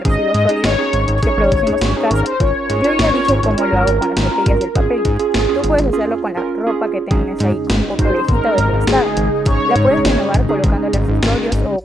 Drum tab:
HH |x-xxx-xxx-xxx-xx|x-xxx-xxx-xxx-xx|x-xxx-xx--------|x-x-x-x-x-x-x-x-|
SD |----o-------o---|----o-------o---|----o-----------|----o-------o---|
BD |o-------o-o-----|o-------------o-|o-o-------------|o-----o-o-------|

HH |x-x-x-x-x-x-x-x-|
SD |----o-------o---|
BD |o-----o-o-------|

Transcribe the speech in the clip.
residuos sólidos que producimos en casa. Yo ya dije cómo lo hago con las botellas y el papel. Tú puedes hacerlo con la ropa que tienes ahí un poco viejita o desgastada. La puedes renovar colocándole accesorios o